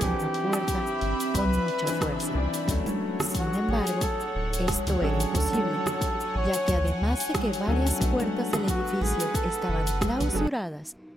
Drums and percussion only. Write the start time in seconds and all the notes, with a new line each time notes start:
0.01 kick, open hi-hat, shaker
0.20 shaker
0.34 open hi-hat
0.53 cross-stick, shaker
0.68 kick, open hi-hat, shaker
0.87 shaker
1.01 open hi-hat
1.20 open hi-hat, shaker
1.34 kick, open hi-hat, shaker
1.53 shaker
1.68 open hi-hat
1.87 open hi-hat, shaker
2.01 kick, cross-stick, open hi-hat, shaker
2.20 open hi-hat, shaker
2.54 open hi-hat, shaker
2.68 kick, open hi-hat, shaker
2.86 high bongo, high conga, shaker
3.20 cross-stick, low conga, shaker
3.35 kick, open hi-hat, shaker
3.53 shaker
3.69 high conga
3.87 open hi-hat, shaker
4.01 kick, open hi-hat, high bongo, shaker
4.20 shaker
4.53 open hi-hat, shaker
4.68 kick, cross-stick, open hi-hat, high conga, shaker
4.87 open hi-hat, low conga, shaker
5.20 open hi-hat, high bongo, shaker
5.35 kick, open hi-hat, shaker
5.53 high bongo, high conga, shaker
5.86 cross-stick, low conga, shaker
6.01 kick, open hi-hat, shaker
6.20 shaker
6.54 open hi-hat, shaker
6.68 kick, open hi-hat, shaker
6.87 shaker
7.20 open hi-hat, shaker
7.34 kick, cross-stick, open hi-hat, high conga, shaker
7.53 open hi-hat, high bongo, shaker
7.87 open hi-hat, shaker
8.01 kick, open hi-hat, shaker
8.20 high bongo, high conga, shaker
8.53 cross-stick, low conga, shaker
8.68 kick, open hi-hat, shaker
8.87 shaker
9.01 high conga
9.20 open hi-hat, shaker
9.35 kick, open hi-hat, high bongo, shaker
9.54 shaker
9.87 open hi-hat, shaker
10.01 kick, cross-stick, open hi-hat, high conga, shaker
10.20 open hi-hat, low conga, shaker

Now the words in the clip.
una puerta con mucha fuerza. Sin embargo, esto era imposible, ya que además de que varias puertas del edificio estaban clausuradas